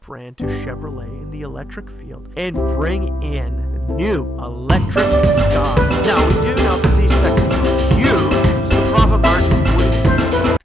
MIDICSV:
0, 0, Header, 1, 5, 480
1, 0, Start_track
1, 0, Key_signature, 1, "major"
1, 0, Tempo, 535236
1, 369, Time_signature, 4, 2, 24, 8
1, 9477, End_track
2, 0, Start_track
2, 0, Title_t, "Steel pan"
2, 0, Program_c, 0, 114
2, 4446, Note_on_c, 0, 74, 85
2, 4513, Note_off_c, 0, 74, 0
2, 4522, Note_on_c, 0, 74, 60
2, 4585, Note_off_c, 0, 74, 0
2, 4597, Note_on_c, 0, 74, 68
2, 4637, Note_off_c, 0, 74, 0
2, 4648, Note_on_c, 0, 74, 60
2, 4714, Note_off_c, 0, 74, 0
2, 4737, Note_on_c, 0, 74, 71
2, 4779, Note_off_c, 0, 74, 0
2, 4790, Note_on_c, 0, 74, 65
2, 4853, Note_off_c, 0, 74, 0
2, 5173, Note_on_c, 0, 71, 89
2, 5396, Note_off_c, 0, 71, 0
2, 5425, Note_on_c, 0, 69, 76
2, 5485, Note_off_c, 0, 69, 0
2, 5496, Note_on_c, 0, 69, 59
2, 5550, Note_off_c, 0, 69, 0
2, 5561, Note_on_c, 0, 69, 64
2, 5623, Note_off_c, 0, 69, 0
2, 5632, Note_on_c, 0, 69, 54
2, 5688, Note_off_c, 0, 69, 0
2, 5698, Note_on_c, 0, 69, 66
2, 5750, Note_off_c, 0, 69, 0
2, 5761, Note_on_c, 0, 69, 60
2, 5826, Note_off_c, 0, 69, 0
2, 5907, Note_on_c, 0, 67, 66
2, 6824, Note_off_c, 0, 67, 0
2, 8283, Note_on_c, 0, 76, 91
2, 8733, Note_off_c, 0, 76, 0
2, 9033, Note_on_c, 0, 72, 88
2, 9246, Note_off_c, 0, 72, 0
2, 9262, Note_on_c, 0, 71, 83
2, 9325, Note_off_c, 0, 71, 0
2, 9336, Note_on_c, 0, 71, 63
2, 9398, Note_off_c, 0, 71, 0
2, 9419, Note_on_c, 0, 71, 64
2, 9464, Note_off_c, 0, 71, 0
2, 9477, End_track
3, 0, Start_track
3, 0, Title_t, "Steel pan"
3, 0, Program_c, 1, 114
3, 355, Note_on_c, 1, 59, 57
3, 372, Note_on_c, 1, 62, 50
3, 389, Note_on_c, 1, 67, 61
3, 2247, Note_off_c, 1, 59, 0
3, 2255, Note_off_c, 1, 62, 0
3, 2264, Note_off_c, 1, 67, 0
3, 2279, Note_on_c, 1, 60, 60
3, 2294, Note_on_c, 1, 64, 55
3, 2312, Note_on_c, 1, 67, 67
3, 3461, Note_off_c, 1, 60, 0
3, 3468, Note_off_c, 1, 64, 0
3, 3478, Note_off_c, 1, 67, 0
3, 3482, Note_on_c, 1, 60, 47
3, 3488, Note_on_c, 1, 64, 43
3, 3499, Note_on_c, 1, 69, 51
3, 4207, Note_off_c, 1, 60, 0
3, 4210, Note_off_c, 1, 64, 0
3, 4215, Note_off_c, 1, 69, 0
3, 4441, Note_on_c, 1, 59, 55
3, 4450, Note_on_c, 1, 62, 54
3, 4459, Note_on_c, 1, 67, 66
3, 4520, Note_off_c, 1, 59, 0
3, 4524, Note_off_c, 1, 62, 0
3, 4529, Note_off_c, 1, 67, 0
3, 4562, Note_on_c, 1, 59, 60
3, 4572, Note_on_c, 1, 62, 52
3, 4580, Note_on_c, 1, 67, 63
3, 4783, Note_off_c, 1, 59, 0
3, 4788, Note_off_c, 1, 62, 0
3, 4792, Note_off_c, 1, 67, 0
3, 4929, Note_on_c, 1, 59, 53
3, 4939, Note_on_c, 1, 62, 51
3, 4946, Note_on_c, 1, 67, 63
3, 5147, Note_off_c, 1, 59, 0
3, 5152, Note_off_c, 1, 62, 0
3, 5155, Note_off_c, 1, 67, 0
3, 5293, Note_on_c, 1, 59, 61
3, 5301, Note_on_c, 1, 62, 58
3, 5312, Note_on_c, 1, 67, 69
3, 5436, Note_off_c, 1, 59, 0
3, 5440, Note_off_c, 1, 62, 0
3, 5445, Note_off_c, 1, 67, 0
3, 5526, Note_on_c, 1, 59, 59
3, 5535, Note_on_c, 1, 62, 51
3, 5543, Note_on_c, 1, 67, 63
3, 5746, Note_off_c, 1, 59, 0
3, 5750, Note_off_c, 1, 62, 0
3, 5754, Note_off_c, 1, 67, 0
3, 5880, Note_on_c, 1, 59, 61
3, 5888, Note_on_c, 1, 62, 53
3, 5898, Note_on_c, 1, 67, 69
3, 6126, Note_off_c, 1, 59, 0
3, 6130, Note_off_c, 1, 62, 0
3, 6135, Note_off_c, 1, 67, 0
3, 6369, Note_on_c, 1, 60, 57
3, 6380, Note_on_c, 1, 64, 53
3, 6390, Note_on_c, 1, 67, 64
3, 6444, Note_off_c, 1, 60, 0
3, 6449, Note_off_c, 1, 64, 0
3, 6455, Note_off_c, 1, 67, 0
3, 6493, Note_on_c, 1, 60, 72
3, 6501, Note_on_c, 1, 64, 62
3, 6512, Note_on_c, 1, 69, 79
3, 6709, Note_off_c, 1, 60, 0
3, 6713, Note_off_c, 1, 64, 0
3, 6719, Note_off_c, 1, 69, 0
3, 6840, Note_on_c, 1, 60, 71
3, 6850, Note_on_c, 1, 64, 65
3, 6860, Note_on_c, 1, 67, 79
3, 7063, Note_off_c, 1, 60, 0
3, 7067, Note_off_c, 1, 64, 0
3, 7073, Note_off_c, 1, 67, 0
3, 7205, Note_on_c, 1, 60, 72
3, 7214, Note_on_c, 1, 64, 69
3, 7224, Note_on_c, 1, 67, 80
3, 7352, Note_off_c, 1, 60, 0
3, 7356, Note_off_c, 1, 64, 0
3, 7361, Note_off_c, 1, 67, 0
3, 7450, Note_on_c, 1, 60, 66
3, 7457, Note_on_c, 1, 64, 63
3, 7466, Note_on_c, 1, 67, 74
3, 7668, Note_off_c, 1, 60, 0
3, 7671, Note_off_c, 1, 64, 0
3, 7676, Note_off_c, 1, 67, 0
3, 7808, Note_on_c, 1, 60, 73
3, 7819, Note_on_c, 1, 64, 65
3, 7825, Note_on_c, 1, 67, 86
3, 8050, Note_off_c, 1, 60, 0
3, 8055, Note_off_c, 1, 64, 0
3, 8058, Note_off_c, 1, 67, 0
3, 8286, Note_on_c, 1, 60, 61
3, 8296, Note_on_c, 1, 64, 53
3, 8303, Note_on_c, 1, 69, 67
3, 8362, Note_off_c, 1, 60, 0
3, 8367, Note_off_c, 1, 64, 0
3, 8371, Note_off_c, 1, 69, 0
3, 8409, Note_on_c, 1, 60, 60
3, 8413, Note_on_c, 1, 64, 53
3, 8422, Note_on_c, 1, 67, 66
3, 8627, Note_off_c, 1, 60, 0
3, 8629, Note_off_c, 1, 64, 0
3, 8633, Note_off_c, 1, 67, 0
3, 8767, Note_on_c, 1, 60, 62
3, 8775, Note_on_c, 1, 64, 54
3, 8783, Note_on_c, 1, 69, 66
3, 8985, Note_off_c, 1, 60, 0
3, 8989, Note_off_c, 1, 64, 0
3, 8993, Note_off_c, 1, 69, 0
3, 9129, Note_on_c, 1, 60, 65
3, 9136, Note_on_c, 1, 64, 57
3, 9145, Note_on_c, 1, 69, 69
3, 9273, Note_off_c, 1, 60, 0
3, 9277, Note_off_c, 1, 64, 0
3, 9281, Note_off_c, 1, 69, 0
3, 9365, Note_on_c, 1, 60, 55
3, 9370, Note_on_c, 1, 64, 55
3, 9380, Note_on_c, 1, 69, 67
3, 9477, Note_off_c, 1, 60, 0
3, 9477, Note_off_c, 1, 64, 0
3, 9477, Note_off_c, 1, 69, 0
3, 9477, End_track
4, 0, Start_track
4, 0, Title_t, "Upright bass"
4, 0, Program_c, 2, 32
4, 372, Note_on_c, 2, 31, 58
4, 2255, Note_off_c, 2, 31, 0
4, 2292, Note_on_c, 2, 36, 67
4, 4176, Note_off_c, 2, 36, 0
4, 4214, Note_on_c, 2, 31, 74
4, 4537, Note_off_c, 2, 31, 0
4, 4582, Note_on_c, 2, 38, 69
4, 4793, Note_off_c, 2, 38, 0
4, 4819, Note_on_c, 2, 31, 68
4, 5137, Note_off_c, 2, 31, 0
4, 5175, Note_on_c, 2, 38, 73
4, 5498, Note_off_c, 2, 38, 0
4, 5542, Note_on_c, 2, 38, 67
4, 5859, Note_off_c, 2, 38, 0
4, 5897, Note_on_c, 2, 38, 66
4, 6110, Note_off_c, 2, 38, 0
4, 6134, Note_on_c, 2, 36, 77
4, 6458, Note_off_c, 2, 36, 0
4, 6502, Note_on_c, 2, 43, 71
4, 6714, Note_off_c, 2, 43, 0
4, 6747, Note_on_c, 2, 36, 71
4, 7061, Note_off_c, 2, 36, 0
4, 7094, Note_on_c, 2, 43, 71
4, 7418, Note_off_c, 2, 43, 0
4, 7458, Note_on_c, 2, 43, 68
4, 7776, Note_off_c, 2, 43, 0
4, 7813, Note_on_c, 2, 43, 66
4, 8027, Note_off_c, 2, 43, 0
4, 8051, Note_on_c, 2, 33, 74
4, 8375, Note_off_c, 2, 33, 0
4, 8420, Note_on_c, 2, 40, 74
4, 8632, Note_off_c, 2, 40, 0
4, 8661, Note_on_c, 2, 33, 68
4, 8977, Note_off_c, 2, 33, 0
4, 9013, Note_on_c, 2, 40, 77
4, 9336, Note_off_c, 2, 40, 0
4, 9385, Note_on_c, 2, 40, 67
4, 9477, Note_off_c, 2, 40, 0
4, 9477, End_track
5, 0, Start_track
5, 0, Title_t, "Drums"
5, 4211, Note_on_c, 9, 36, 94
5, 4213, Note_on_c, 9, 42, 55
5, 4301, Note_off_c, 9, 36, 0
5, 4303, Note_off_c, 9, 42, 0
5, 4457, Note_on_c, 9, 37, 71
5, 4457, Note_on_c, 9, 42, 67
5, 4547, Note_off_c, 9, 37, 0
5, 4547, Note_off_c, 9, 42, 0
5, 4578, Note_on_c, 9, 42, 51
5, 4667, Note_off_c, 9, 42, 0
5, 4694, Note_on_c, 9, 36, 73
5, 4698, Note_on_c, 9, 42, 54
5, 4784, Note_off_c, 9, 36, 0
5, 4787, Note_off_c, 9, 42, 0
5, 4819, Note_on_c, 9, 37, 62
5, 4908, Note_off_c, 9, 37, 0
5, 4936, Note_on_c, 9, 42, 63
5, 5026, Note_off_c, 9, 42, 0
5, 5056, Note_on_c, 9, 42, 52
5, 5146, Note_off_c, 9, 42, 0
5, 5171, Note_on_c, 9, 42, 52
5, 5173, Note_on_c, 9, 36, 86
5, 5261, Note_off_c, 9, 42, 0
5, 5262, Note_off_c, 9, 36, 0
5, 5295, Note_on_c, 9, 37, 73
5, 5385, Note_off_c, 9, 37, 0
5, 5412, Note_on_c, 9, 42, 71
5, 5502, Note_off_c, 9, 42, 0
5, 5530, Note_on_c, 9, 37, 73
5, 5530, Note_on_c, 9, 42, 53
5, 5620, Note_off_c, 9, 37, 0
5, 5620, Note_off_c, 9, 42, 0
5, 5651, Note_on_c, 9, 42, 52
5, 5652, Note_on_c, 9, 36, 70
5, 5741, Note_off_c, 9, 42, 0
5, 5742, Note_off_c, 9, 36, 0
5, 5891, Note_on_c, 9, 37, 74
5, 5891, Note_on_c, 9, 42, 72
5, 5980, Note_off_c, 9, 37, 0
5, 5980, Note_off_c, 9, 42, 0
5, 6014, Note_on_c, 9, 42, 52
5, 6104, Note_off_c, 9, 42, 0
5, 6131, Note_on_c, 9, 42, 50
5, 6133, Note_on_c, 9, 36, 95
5, 6220, Note_off_c, 9, 42, 0
5, 6222, Note_off_c, 9, 36, 0
5, 6369, Note_on_c, 9, 37, 73
5, 6369, Note_on_c, 9, 42, 70
5, 6459, Note_off_c, 9, 37, 0
5, 6459, Note_off_c, 9, 42, 0
5, 6496, Note_on_c, 9, 42, 49
5, 6586, Note_off_c, 9, 42, 0
5, 6609, Note_on_c, 9, 42, 50
5, 6612, Note_on_c, 9, 36, 70
5, 6698, Note_off_c, 9, 42, 0
5, 6702, Note_off_c, 9, 36, 0
5, 6732, Note_on_c, 9, 37, 66
5, 6821, Note_off_c, 9, 37, 0
5, 6850, Note_on_c, 9, 42, 63
5, 6940, Note_off_c, 9, 42, 0
5, 6975, Note_on_c, 9, 42, 55
5, 7065, Note_off_c, 9, 42, 0
5, 7090, Note_on_c, 9, 42, 47
5, 7092, Note_on_c, 9, 36, 89
5, 7179, Note_off_c, 9, 42, 0
5, 7182, Note_off_c, 9, 36, 0
5, 7209, Note_on_c, 9, 37, 78
5, 7299, Note_off_c, 9, 37, 0
5, 7327, Note_on_c, 9, 42, 61
5, 7417, Note_off_c, 9, 42, 0
5, 7453, Note_on_c, 9, 37, 73
5, 7453, Note_on_c, 9, 42, 51
5, 7543, Note_off_c, 9, 37, 0
5, 7543, Note_off_c, 9, 42, 0
5, 7565, Note_on_c, 9, 42, 47
5, 7571, Note_on_c, 9, 36, 71
5, 7654, Note_off_c, 9, 42, 0
5, 7660, Note_off_c, 9, 36, 0
5, 7807, Note_on_c, 9, 37, 76
5, 7807, Note_on_c, 9, 42, 65
5, 7896, Note_off_c, 9, 37, 0
5, 7896, Note_off_c, 9, 42, 0
5, 7931, Note_on_c, 9, 42, 53
5, 8021, Note_off_c, 9, 42, 0
5, 8050, Note_on_c, 9, 42, 52
5, 8051, Note_on_c, 9, 36, 94
5, 8140, Note_off_c, 9, 42, 0
5, 8141, Note_off_c, 9, 36, 0
5, 8287, Note_on_c, 9, 37, 72
5, 8287, Note_on_c, 9, 42, 70
5, 8377, Note_off_c, 9, 37, 0
5, 8377, Note_off_c, 9, 42, 0
5, 8412, Note_on_c, 9, 42, 53
5, 8501, Note_off_c, 9, 42, 0
5, 8530, Note_on_c, 9, 42, 55
5, 8531, Note_on_c, 9, 36, 72
5, 8620, Note_off_c, 9, 42, 0
5, 8621, Note_off_c, 9, 36, 0
5, 8656, Note_on_c, 9, 37, 65
5, 8746, Note_off_c, 9, 37, 0
5, 8772, Note_on_c, 9, 42, 67
5, 8862, Note_off_c, 9, 42, 0
5, 8892, Note_on_c, 9, 42, 57
5, 8981, Note_off_c, 9, 42, 0
5, 9010, Note_on_c, 9, 36, 88
5, 9010, Note_on_c, 9, 42, 51
5, 9099, Note_off_c, 9, 42, 0
5, 9100, Note_off_c, 9, 36, 0
5, 9130, Note_on_c, 9, 37, 76
5, 9220, Note_off_c, 9, 37, 0
5, 9248, Note_on_c, 9, 42, 72
5, 9337, Note_off_c, 9, 42, 0
5, 9363, Note_on_c, 9, 37, 76
5, 9363, Note_on_c, 9, 42, 54
5, 9453, Note_off_c, 9, 37, 0
5, 9453, Note_off_c, 9, 42, 0
5, 9477, End_track
0, 0, End_of_file